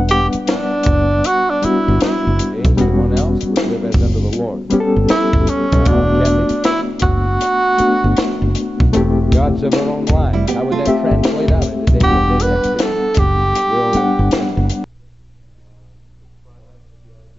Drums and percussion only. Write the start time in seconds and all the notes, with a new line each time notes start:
0.09 closed hi-hat
0.33 closed hi-hat
0.47 snare, closed hi-hat
0.83 kick, closed hi-hat
1.24 closed hi-hat
1.62 closed hi-hat
2.00 snare, closed hi-hat
2.39 closed hi-hat
2.64 kick, closed hi-hat
2.78 closed hi-hat
3.17 closed hi-hat
3.41 closed hi-hat
3.56 snare, closed hi-hat
3.92 kick, open hi-hat
4.33 closed hi-hat
4.70 closed hi-hat
5.09 snare, closed hi-hat
5.33 kick
5.47 closed hi-hat
5.72 kick, closed hi-hat
5.85 kick, closed hi-hat
6.25 closed hi-hat
6.49 closed hi-hat
6.64 snare, closed hi-hat
6.99 kick, closed hi-hat
7.41 closed hi-hat
7.78 closed hi-hat
8.16 snare, closed hi-hat
8.55 closed hi-hat
8.80 kick
8.93 closed hi-hat
9.32 kick, closed hi-hat
9.72 snare, closed hi-hat
10.07 kick, closed hi-hat
10.47 closed hi-hat
10.85 closed hi-hat
11.23 snare, closed hi-hat
11.48 kick
11.62 closed hi-hat
11.87 kick, closed hi-hat
12.00 kick, closed hi-hat
12.40 closed hi-hat
12.63 closed hi-hat
12.79 snare, closed hi-hat
13.14 kick, closed hi-hat
13.55 closed hi-hat
13.93 closed hi-hat
14.31 snare, closed hi-hat
14.69 closed hi-hat